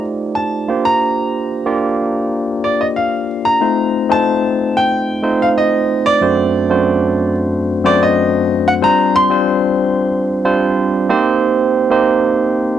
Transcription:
0.00 0.70 A3 medium
0.00 0.70 D#4 medium
0.00 0.68 F4 medium
0.00 0.69 G4 medium
0.00 0.69 C5 medium
0.00 0.70 D5 medium
0.35 0.86 A5 medium
0.68 1.46 A#3 medium
0.68 1.46 D4 medium
0.68 1.46 F4 medium
0.68 1.47 G4 medium
0.68 1.47 C5 medium
0.85 3.25 A#5 medium
1.66 2.50 A#3 medium
1.66 2.50 D4 medium
1.66 2.50 F4 medium
1.66 2.50 G4 medium
1.66 2.50 D5 medium
2.64 2.80 D5 medium
2.81 2.86 D#5 medium
2.96 3.46 F5 medium
3.45 4.12 A#5 medium
3.61 3.92 A3 medium
3.61 3.93 C4 medium
3.61 3.93 D#4 medium
3.61 3.93 F4 medium
3.61 3.93 C5 medium
4.09 4.83 A3 medium
4.09 4.83 C4 medium
4.09 4.83 D#4 medium
4.09 4.84 F4 medium
4.09 4.84 C5 medium
4.09 4.78 A5 loud
4.77 5.43 G5 medium
5.22 5.86 A3 medium
5.22 5.87 C4 medium
5.22 5.87 D#4 medium
5.22 5.87 F4 medium
5.22 5.87 C5 medium
5.42 5.47 F5 medium
5.58 6.07 D#5 medium
6.06 7.32 D5 medium
6.21 6.53 F#2 medium
6.21 6.53 A3 medium
6.21 6.53 C4 medium
6.21 6.53 D4 medium
6.21 6.53 F#4 medium
6.21 6.54 C5 medium
6.70 7.44 F#2 medium
6.70 7.44 A3 medium
6.70 7.44 C4 medium
6.70 7.44 D4 medium
6.70 7.44 F#4 medium
6.70 7.44 C5 medium
7.84 8.47 F#2 medium
7.84 8.47 A3 medium
7.84 8.47 C4 medium
7.84 8.48 D4 medium
7.84 8.48 F#4 medium
7.84 8.48 C5 medium
7.84 8.02 D5 medium
8.03 8.69 D#5 medium
8.68 8.73 F#5 medium
8.82 9.13 G3 medium
8.82 9.13 C4 medium
8.82 9.13 D4 medium
8.82 9.14 F4 medium
8.82 9.14 C5 medium
8.82 9.16 A#5 loud
9.16 12.78 C6 loud
9.30 10.04 G3 medium
9.30 10.04 C4 medium
9.30 10.04 D4 medium
9.30 10.04 F4 medium
9.30 10.05 C5 medium
10.44 11.08 G3 medium
10.44 11.08 C4 medium
10.44 11.08 D4 medium
10.44 11.08 F4 medium
10.44 11.08 C5 loud
11.09 11.75 A#3 medium
11.09 11.75 C4 medium
11.09 11.75 D#4 medium
11.09 11.75 G4 medium
11.09 11.75 C5 loud
11.90 12.65 A#3 medium
11.90 12.65 C4 medium
11.90 12.65 D#4 medium
11.90 12.65 G4 medium
11.90 12.65 C5 medium

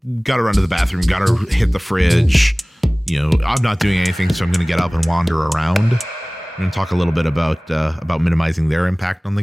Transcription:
0.53 0.61 A#1 medium
0.53 shaker soft
0.78 0.85 A#1 medium
0.78 shaker soft
1.02 1.10 A#1 medium
1.02 shaker soft
1.26 1.34 A#2 loud
1.26 shaker soft
1.51 1.58 A#1 medium
1.51 shaker soft
1.61 1.71 A#1 medium
2.00 2.07 C#2 medium
2.10 2.25 A#2 medium
2.10 shaker soft
2.24 2.31 A#1 medium
2.35 kick loud
2.59 closed hi-hat medium
2.83 kick loud
3.08 closed hi-hat medium
3.32 kick loud
3.57 closed hi-hat medium
3.81 finger snap loud
3.81 kick loud
4.06 closed hi-hat medium
4.30 kick loud
4.54 closed hi-hat medium
4.79 kick loud
5.03 closed hi-hat medium
5.27 kick loud
5.52 closed hi-hat loud
5.76 finger snap loud
5.76 kick loud
6.01 closed hi-hat loud

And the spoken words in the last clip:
got to run to the bathroom, got to hit the fridge. You know, I'm not doing anything, so I'm going to get up and wander around. I'm going to talk a little bit about uh, about minimizing their impact on the